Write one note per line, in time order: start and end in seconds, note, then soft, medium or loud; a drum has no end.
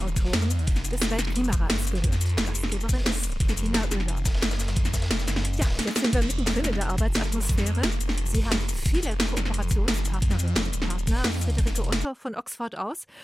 0.00 0.32 D#1 loud
0.07 ride soft
0.07 shaker soft
0.16 kick loud
0.16 closed hi-hat medium
0.16 open hi-hat medium
0.16 shaker medium
0.25 snare soft
0.33 0.66 F2 loud
0.33 snare loud
0.33 closed hi-hat medium
0.33 ride loud
0.42 snare soft
0.42 shaker soft
0.50 closed hi-hat medium
0.50 ride medium
0.50 shaker medium
0.59 closed hi-hat soft
0.67 1.17 F1 loud
0.67 kick loud
0.67 closed hi-hat medium
0.67 ride medium
0.76 snare soft
0.76 closed hi-hat soft
0.76 shaker soft
0.84 closed hi-hat medium
0.84 ride medium
0.84 shaker medium
0.93 closed hi-hat soft
0.93 ride soft
1.01 snare loud
1.01 closed hi-hat medium
1.01 ride medium
1.09 ride soft
1.09 shaker soft
1.18 1.68 F1 loud
1.18 snare medium
1.18 closed hi-hat medium
1.18 ride medium
1.18 shaker medium
1.27 snare soft
1.36 closed hi-hat medium
1.36 ride medium
1.44 shaker soft
1.53 kick loud
1.53 closed hi-hat medium
1.53 ride medium
1.53 shaker medium
1.70 2.02 F#1 loud
1.70 snare loud
1.70 closed hi-hat medium
1.70 ride loud
1.78 snare medium
1.78 shaker soft
1.87 closed hi-hat medium
1.87 ride medium
1.87 shaker medium
1.95 snare medium
1.95 closed hi-hat soft
2.04 2.37 F2 loud
2.04 kick loud
2.04 closed hi-hat loud
2.04 ride medium
2.12 snare soft
2.12 closed hi-hat soft
2.12 shaker soft
2.21 closed hi-hat medium
2.21 ride medium
2.21 shaker medium
2.29 closed hi-hat soft
2.37 2.54 F1 loud
2.37 snare loud
2.37 closed hi-hat medium
2.37 ride medium
2.46 shaker soft
2.55 3.05 F1 medium
2.55 closed hi-hat medium
2.55 ride medium
2.55 shaker medium
2.63 snare soft
2.71 closed hi-hat medium
2.71 ride loud
2.81 ride soft
2.81 shaker soft
2.89 kick loud
2.89 closed hi-hat medium
2.89 open hi-hat medium
2.89 shaker medium
2.97 snare soft
3.05 3.39 F1 loud
3.05 snare loud
3.05 closed hi-hat medium
3.05 ride medium
3.15 snare soft
3.15 shaker soft
3.23 closed hi-hat medium
3.23 ride medium
3.23 shaker medium
3.32 closed hi-hat soft
3.40 3.90 F1 loud
3.40 kick loud
3.40 closed hi-hat loud
3.40 ride medium
3.48 snare soft
3.48 closed hi-hat soft
3.48 shaker soft
3.57 closed hi-hat medium
3.57 ride medium
3.57 shaker medium
3.65 closed hi-hat soft
3.65 ride soft
3.74 snare loud
3.74 closed hi-hat loud
3.74 ride medium
3.83 ride soft
3.83 shaker soft
3.91 4.41 F1 medium
3.91 snare medium
3.91 closed hi-hat medium
3.91 ride medium
3.91 shaker medium
4.00 snare soft
4.08 closed hi-hat medium
4.08 ride medium
4.17 shaker soft
4.25 kick loud
4.25 snare loud
4.25 closed hi-hat medium
4.25 ride medium
4.25 shaker medium
4.34 snare loud
4.34 ride medium
4.41 4.75 F#1 loud
4.41 snare loud
4.41 closed hi-hat loud
4.41 ride medium
4.51 snare loud
4.51 ride medium
4.51 shaker soft
4.59 snare medium
4.59 closed hi-hat medium
4.59 ride medium
4.59 shaker medium
4.68 snare loud
4.68 closed hi-hat soft
4.68 ride medium
4.76 5.09 F2 loud
4.76 kick loud
4.76 closed hi-hat loud
4.76 ride medium
4.85 snare soft
4.85 closed hi-hat soft
4.85 shaker soft
4.94 kick medium
4.94 snare loud
4.94 closed hi-hat medium
4.94 ride medium
4.94 shaker medium
5.02 snare loud
5.02 closed hi-hat soft
5.02 ride medium
5.11 5.26 F1 loud
5.11 snare loud
5.11 closed hi-hat loud
5.11 ride medium
5.19 snare loud
5.19 ride medium
5.19 shaker soft
5.27 5.79 F#1 loud
5.27 snare loud
5.27 snare medium
5.27 closed hi-hat medium
5.27 ride medium
5.27 shaker medium
5.36 snare loud
5.36 snare soft
5.36 ride medium
5.45 closed hi-hat loud
5.45 ride loud
5.53 ride soft
5.53 shaker soft
5.61 kick loud
5.61 snare medium
5.61 closed hi-hat medium
5.61 ride medium
5.61 shaker medium
5.65 snare medium
5.65 ride medium
5.70 snare medium
5.70 ride medium
5.75 snare medium
5.75 ride medium
5.78 snare medium
5.78 closed hi-hat loud
5.78 ride medium
5.87 snare medium
5.87 ride soft
5.87 shaker soft
5.95 snare medium
5.95 snare loud
5.95 closed hi-hat medium
5.95 ride medium
5.95 shaker medium
6.04 snare medium
6.04 closed hi-hat soft
6.04 ride soft
6.13 6.63 F1 loud
6.13 kick loud
6.13 closed hi-hat loud
6.13 ride medium
6.13 crash medium
6.21 snare soft
6.21 closed hi-hat soft
6.21 shaker soft
6.30 closed hi-hat medium
6.30 ride medium
6.30 shaker medium
6.38 closed hi-hat soft
6.38 ride soft
6.46 snare loud
6.46 closed hi-hat loud
6.46 ride medium
6.56 ride soft
6.56 shaker soft
6.64 7.14 F1 loud
6.64 snare medium
6.64 closed hi-hat medium
6.64 ride medium
6.64 shaker medium
6.73 snare soft
6.81 closed hi-hat loud
6.81 ride medium
6.90 shaker soft
6.98 kick loud
6.98 closed hi-hat medium
6.98 ride medium
6.98 shaker medium
7.14 7.48 F#1 loud
7.14 snare loud
7.14 closed hi-hat loud
7.14 ride medium
7.23 snare medium
7.23 shaker soft
7.32 closed hi-hat medium
7.32 ride medium
7.32 shaker medium
7.41 snare medium
7.41 closed hi-hat soft
7.49 7.82 F2 loud
7.49 kick loud
7.49 closed hi-hat medium
7.49 ride medium
7.58 snare soft
7.58 closed hi-hat soft
7.58 shaker soft
7.66 closed hi-hat medium
7.66 ride medium
7.66 shaker medium
7.75 closed hi-hat soft
7.83 7.99 F1 loud
7.83 snare loud
7.83 closed hi-hat medium
7.83 ride medium
7.92 shaker soft
8.00 8.50 F1 loud
8.00 closed hi-hat medium
8.00 ride medium
8.00 shaker medium
8.09 snare soft
8.18 closed hi-hat medium
8.18 ride medium
8.26 ride soft
8.26 shaker soft
8.35 kick loud
8.35 closed hi-hat medium
8.35 open hi-hat medium
8.35 shaker medium
8.43 snare soft
8.51 8.84 F1 loud
8.51 snare loud
8.51 closed hi-hat loud
8.51 ride medium
8.60 snare soft
8.60 shaker soft
8.69 closed hi-hat medium
8.69 ride medium
8.69 shaker medium
8.77 closed hi-hat soft
8.85 9.35 F1 loud
8.85 kick loud
8.85 closed hi-hat medium
8.85 ride medium
8.94 snare soft
8.94 closed hi-hat soft
8.94 shaker soft
9.03 closed hi-hat medium
9.03 ride medium
9.03 shaker medium
9.11 closed hi-hat soft
9.11 ride soft
9.20 snare loud
9.20 closed hi-hat medium
9.20 ride medium
9.28 ride soft
9.28 shaker soft
9.36 9.87 F1 loud
9.36 snare medium
9.36 closed hi-hat medium
9.36 ride medium
9.36 shaker medium
9.45 snare soft
9.54 closed hi-hat medium
9.54 ride medium
9.62 shaker soft
9.71 kick loud
9.71 closed hi-hat medium
9.71 ride medium
9.71 shaker medium
9.88 10.21 F#1 loud
9.88 snare loud
9.88 closed hi-hat medium
9.88 ride medium
9.96 snare medium
9.96 shaker soft
10.05 closed hi-hat medium
10.05 ride medium
10.05 shaker medium
10.14 closed hi-hat soft
10.22 10.55 F2 loud
10.22 kick loud
10.22 closed hi-hat medium
10.22 ride medium
10.30 snare soft
10.30 closed hi-hat soft
10.30 shaker soft
10.39 closed hi-hat medium
10.39 ride medium
10.39 shaker medium
10.48 closed hi-hat soft
10.55 10.72 F1 loud
10.55 snare loud
10.55 closed hi-hat medium
10.55 ride medium
10.65 shaker soft
10.73 11.23 D#1 loud
10.73 closed hi-hat medium
10.73 ride medium
10.73 shaker medium
10.82 snare soft
10.90 closed hi-hat medium
10.90 ride medium
10.99 ride soft
10.99 shaker soft
11.07 kick loud
11.07 closed hi-hat medium
11.07 open hi-hat medium
11.07 shaker medium
11.16 snare soft
11.24 11.57 F2 loud
11.24 snare loud
11.24 closed hi-hat medium
11.24 ride loud
11.33 snare soft
11.33 shaker soft
11.41 closed hi-hat medium
11.41 ride medium
11.41 shaker medium
11.50 closed hi-hat soft
11.58 12.05 F1 loud
11.58 kick loud
11.58 closed hi-hat medium
11.58 ride medium
11.67 snare soft
11.67 closed hi-hat soft
11.67 shaker soft
11.75 closed hi-hat medium
11.75 ride medium
11.75 shaker medium
11.84 closed hi-hat soft
11.84 ride soft
11.92 snare loud
11.92 closed hi-hat medium
11.92 ride medium
12.01 ride soft
12.01 shaker soft